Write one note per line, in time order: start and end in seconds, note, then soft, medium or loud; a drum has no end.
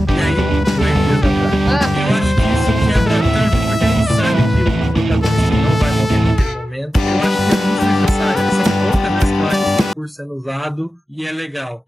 0.08 0.31 G2 medium
0.08 0.35 G2 medium
0.08 0.28 D3 medium
0.08 0.36 D3 medium
0.08 0.28 G3 medium
0.08 0.28 B3 medium
0.08 0.28 D4 medium
0.08 0.23 G4 medium
0.08 kick medium
0.08 floor tom medium
0.21 0.64 B4 medium
0.21 floor tom medium
0.37 0.64 G2 medium
0.37 0.57 D3 medium
0.37 0.64 D3 medium
0.37 0.49 G3 medium
0.37 0.57 G3 medium
0.37 0.57 B3 medium
0.37 0.57 D4 medium
0.37 floor tom medium
0.51 0.63 G2 medium
0.51 floor tom medium
0.65 0.93 G2 medium
0.65 0.93 D3 medium
0.65 0.89 G3 medium
0.65 0.80 B4 medium
0.65 snare medium
0.78 0.94 D3 medium
0.78 0.94 G3 medium
0.78 0.95 B3 medium
0.78 0.95 D4 medium
0.78 1.24 A4 medium
0.78 floor tom medium
0.95 1.21 G2 medium
0.95 1.06 G2 medium
0.95 1.21 D3 medium
0.95 1.14 D3 medium
0.95 1.14 G3 medium
0.95 1.14 B3 medium
0.95 1.15 D4 medium
0.95 floor tom medium
1.09 1.21 G3 medium
1.09 mid tom medium
1.22 1.49 G2 medium
1.22 1.45 G2 medium
1.22 1.49 D3 medium
1.22 1.43 D3 medium
1.22 1.43 G3 medium
1.22 1.43 B3 medium
1.22 1.44 D4 medium
1.22 1.79 G4 medium
1.22 kick loud
1.22 floor tom medium
1.51 1.78 G2 medium
1.51 1.78 D3 medium
1.51 1.71 D3 medium
1.51 1.75 G3 medium
1.51 1.71 G3 medium
1.51 1.72 B3 medium
1.51 1.72 D4 medium
1.51 floor tom medium
1.66 floor tom medium
1.79 1.92 G2 medium
1.79 2.07 G2 medium
1.79 2.07 D3 medium
1.79 2.09 G4 medium
1.79 snare medium
1.96 2.15 D3 medium
1.96 2.15 G3 medium
1.96 2.15 B3 medium
1.96 2.14 D4 medium
2.07 2.36 G2 medium
2.07 2.36 D3 medium
2.07 2.32 G3 medium
2.07 2.94 C5 medium
2.07 mid tom medium
2.23 floor tom medium
2.37 2.60 A2 medium
2.37 2.65 A2 medium
2.37 2.57 E3 medium
2.37 2.66 E3 medium
2.37 2.57 A3 medium
2.37 2.66 C4 medium
2.37 2.58 C4 medium
2.37 2.58 E4 medium
2.37 kick medium
2.37 floor tom medium
2.52 floor tom medium
2.66 2.93 A2 medium
2.66 2.78 A2 medium
2.66 2.86 E3 medium
2.66 2.93 E3 medium
2.66 2.86 A3 medium
2.66 2.86 C4 medium
2.66 2.86 E4 medium
2.66 floor tom medium
2.81 2.92 A2 medium
2.81 floor tom medium
2.81 mid tom medium
2.92 3.17 A2 medium
2.92 3.21 A2 medium
2.92 3.22 E3 medium
2.92 3.08 B4 medium
2.92 kick medium
3.07 3.22 E3 medium
3.07 3.23 A3 medium
3.07 3.23 C4 medium
3.07 3.24 E4 medium
3.07 3.23 A4 medium
3.21 3.35 A2 medium
3.21 3.50 A2 medium
3.21 3.43 E3 medium
3.21 3.50 E3 medium
3.21 3.43 A3 medium
3.21 3.43 C4 medium
3.21 3.43 E4 medium
3.21 4.08 E5 loud
3.21 floor tom medium
3.38 3.49 A2 medium
3.38 mid tom medium
3.52 3.75 A2 medium
3.52 3.79 A2 medium
3.52 3.71 E3 medium
3.52 3.79 E3 medium
3.52 3.71 A3 medium
3.52 3.71 C4 medium
3.52 3.72 E4 medium
3.52 kick loud
3.52 floor tom medium
3.81 4.07 A2 medium
3.81 4.03 A2 medium
3.81 4.00 E3 medium
3.81 4.07 E3 medium
3.81 4.00 A3 medium
3.81 4.00 C4 medium
3.81 4.00 E4 medium
3.81 floor tom medium
3.96 floor tom medium
4.07 4.21 A2 medium
4.07 4.36 A2 medium
4.07 4.36 E3 medium
4.07 4.23 D5 medium
4.07 mid tom medium
4.21 4.43 E3 medium
4.21 4.43 A3 medium
4.21 4.43 C4 medium
4.21 4.42 E4 medium
4.21 4.36 C5 medium
4.34 4.94 B4 medium
4.38 4.60 A2 medium
4.38 4.64 A2 medium
4.38 4.64 E3 medium
4.38 mid tom medium
4.53 floor tom medium
4.66 4.92 A2 medium
4.66 4.89 A2 medium
4.66 4.93 E3 medium
4.66 4.85 E3 medium
4.66 4.86 A3 medium
4.66 4.86 C4 medium
4.66 4.86 E4 medium
4.66 kick medium
4.66 floor tom medium
4.82 floor tom medium
4.95 5.07 A2 medium
4.95 5.22 A2 medium
4.95 5.14 E3 medium
4.95 5.22 E3 medium
4.95 5.15 A3 medium
4.95 5.15 C4 medium
4.95 5.15 E4 medium
4.95 floor tom medium
5.10 5.21 A2 medium
5.10 floor tom medium
5.22 5.46 A2 medium
5.22 5.50 A2 medium
5.22 5.50 E3 medium
5.22 5.50 A4 medium
5.22 snare medium
5.38 5.52 E3 medium
5.38 5.53 A3 medium
5.38 5.53 C4 medium
5.38 5.53 E4 medium
5.38 floor tom medium
5.51 5.78 A2 medium
5.51 5.64 A2 medium
5.51 5.78 E3 medium
5.51 5.71 E3 medium
5.51 5.72 A3 medium
5.51 5.72 C4 medium
5.51 5.72 E4 medium
5.51 6.62 A4 loud
5.51 floor tom medium
5.67 5.78 A2 medium
5.67 mid tom medium
5.81 6.07 A2 medium
5.81 6.03 A2 medium
5.81 6.07 E3 medium
5.81 6.00 E3 medium
5.81 6.00 A3 medium
5.81 6.00 C4 medium
5.81 6.00 E4 medium
5.81 kick loud
5.81 floor tom medium
6.09 6.32 A2 medium
6.09 6.36 A2 medium
6.09 6.28 E3 medium
6.09 6.36 E3 medium
6.09 6.28 A3 medium
6.09 6.29 C4 medium
6.09 6.29 E4 medium
6.09 floor tom medium
6.24 floor tom medium
6.38 kick medium
6.38 crash medium
6.95 7.51 G2 medium
6.95 7.17 G2 medium
6.95 7.51 D3 medium
6.95 7.23 G3 medium
6.95 7.24 B3 loud
6.95 7.25 D4 medium
6.95 7.26 G4 loud
6.95 kick loud
6.95 crash loud
6.95 shaker medium
7.23 7.34 G3 medium
7.23 7.41 G3 medium
7.23 7.40 B3 medium
7.23 7.39 D4 medium
7.23 7.37 G4 medium
7.23 7.80 B4 loud
7.23 shaker medium
7.37 7.49 G2 medium
7.37 7.52 G3 medium
7.37 7.53 B3 medium
7.37 7.54 D4 medium
7.37 7.54 G4 medium
7.51 8.65 G2 loud
7.51 8.09 D3 medium
7.51 7.74 G3 loud
7.51 7.80 G3 medium
7.51 7.82 B3 loud
7.51 7.82 D4 loud
7.51 7.83 G4 loud
7.51 snare loud
7.51 ride bell medium
7.51 shaker loud
7.79 8.03 G2 loud
7.79 7.98 G3 medium
7.79 7.96 B3 medium
7.79 7.95 D4 medium
7.79 8.08 G4 medium
7.79 shaker medium
7.84 7.94 G4 medium
7.95 8.26 G3 medium
7.95 8.24 B3 medium
7.95 8.23 D4 medium
7.95 8.23 G4 medium
8.07 8.30 G3 medium
8.07 8.37 A4 medium
8.07 kick loud
8.07 ride bell medium
8.07 shaker loud
8.23 8.36 G3 medium
8.23 8.37 B3 medium
8.23 8.38 D4 medium
8.23 8.40 G4 medium
8.36 8.48 G2 medium
8.36 8.54 G3 medium
8.36 8.53 B3 medium
8.36 8.52 D4 medium
8.36 8.93 B4 medium
8.36 shaker medium
8.41 8.51 G4 medium
8.52 8.62 G3 medium
8.52 8.66 G3 medium
8.52 8.66 B3 medium
8.52 8.67 D4 medium
8.52 8.68 G4 medium
8.64 8.87 G2 medium
8.64 9.08 G2 medium
8.64 9.08 D3 medium
8.64 8.82 G3 medium
8.64 8.80 B3 medium
8.64 8.79 D4 loud
8.64 8.79 G4 loud
8.64 snare loud
8.64 ride bell medium
8.64 shaker loud
8.79 8.93 G3 medium
8.79 8.93 B3 medium
8.79 8.94 D4 medium
8.79 8.95 G4 medium
8.92 9.22 G3 medium
8.92 9.05 G3 medium
8.92 9.22 B3 medium
8.92 9.22 D4 medium
8.92 9.24 G4 medium
8.92 kick medium
8.92 shaker medium
9.09 9.19 G2 medium
9.21 9.77 G2 medium
9.21 9.44 G2 loud
9.21 9.78 D3 loud
9.21 9.49 G3 medium
9.21 9.49 B3 medium
9.21 9.50 D4 loud
9.21 9.52 G4 loud
9.21 kick loud
9.21 ride bell medium
9.21 shaker loud
9.49 9.66 G3 medium
9.49 9.62 G3 medium
9.49 9.64 B3 medium
9.49 9.63 D4 medium
9.49 9.63 G4 medium
9.49 shaker medium
9.53 9.82 D5 loud
9.64 9.76 G2 medium
9.64 9.79 G3 medium
9.64 9.79 B3 medium
9.64 9.80 D4 medium
9.64 9.81 G4 medium
9.78 9.93 G2 medium
9.78 9.93 D3 loud
9.78 9.93 G3 loud
9.78 9.93 G3 medium
9.78 9.93 B3 loud
9.78 9.93 D4 loud
9.78 9.93 G4 loud
9.78 9.93 B4 loud
9.78 snare loud
9.78 ride bell medium
9.78 shaker loud